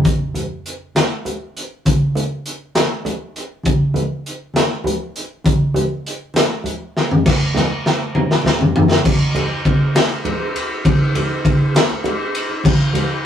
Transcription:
0.04 kick, closed hi-hat, high conga
0.34 closed hi-hat, low conga
0.66 closed hi-hat
0.95 snare, closed hi-hat, high conga
1.25 closed hi-hat, low conga
1.55 closed hi-hat, low conga
1.85 kick, closed hi-hat, high conga
2.15 closed hi-hat, low conga
2.46 closed hi-hat
2.75 snare, closed hi-hat, high conga
3.05 closed hi-hat, low conga
3.35 closed hi-hat, low conga
3.63 kick, closed hi-hat, high conga
3.94 closed hi-hat, low conga
4.26 closed hi-hat
4.54 snare, closed hi-hat, high conga
4.84 closed hi-hat, low conga
5.15 closed hi-hat, low conga
5.44 kick, closed hi-hat, high conga
5.74 closed hi-hat, low conga
6.04 closed hi-hat, low conga
6.34 snare, closed hi-hat, high conga, low conga
6.64 closed hi-hat, low conga
6.97 snare
7.11 floor tom
7.24 kick, snare, crash, high conga
7.54 snare, low conga
7.70 low conga
7.86 snare
8.15 mid tom, high conga
8.31 snare
8.44 snare, low conga
8.61 floor tom
8.76 floor tom
8.91 snare
9.04 kick, crash, high conga
9.35 ride, low conga
9.65 kick, ride, low conga
9.95 snare, ride, high conga
10.11 low conga
10.25 ride, low conga
10.56 ride, low conga
10.71 low conga
10.85 kick, ride, high conga
11.15 ride, low conga
11.45 kick, ride
11.75 snare, ride, high conga
11.90 low conga
12.04 ride, low conga
12.35 ride, low conga
12.50 low conga
12.64 kick, crash, high conga
12.93 ride, low conga

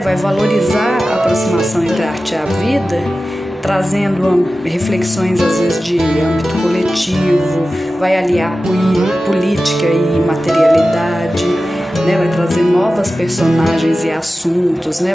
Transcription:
0.07 D3
0.39 B4 D5
0.67 A3 D4 F#4 A4 D5
1.00 C#5 E5
1.27 A2 A4 D5
1.58 A4 C#5
1.86 A3 D4 F#4 A4
2.46 G2 G4
2.50 B4
3.05 B3 D4 G4
3.64 D3
4.23 B3 D4 G4
4.80 A2
5.39 A3 C#4 E4 A4 C#5
5.69 G4 B4
5.97 E2 E4 A4
6.44 G4 B4
6.54 A3 C#4 E4
6.58 A4
6.85 E4 G4
7.12 D3 D4 F#4
7.71 D4 E4 F#4
8.32 A2
8.64 F#3 A4
8.94 A3 D4 E4 F#4 C#5
9.55 D3 A3 D5
10.14 D3 F4 A4
10.48 C#4 E5
10.74 A2 D4 F5
11.33 D4 F4 A4 D5
11.38 A3
11.93 E3 C#5
11.97 G#3
12.49 B3 E4 G#4 B4
12.54 G#3
13.06 B2
13.38 E3 G#4
13.62 B3 E4 G#4
13.66 G#3 B4

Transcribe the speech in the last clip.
Vai valorizar a aproximação entre a arte e a vida, trazendo reflexões às vezes de âmbito coletivo, vai aliar política e materialidade, né? Vai trazer novas personagens e assuntos, né?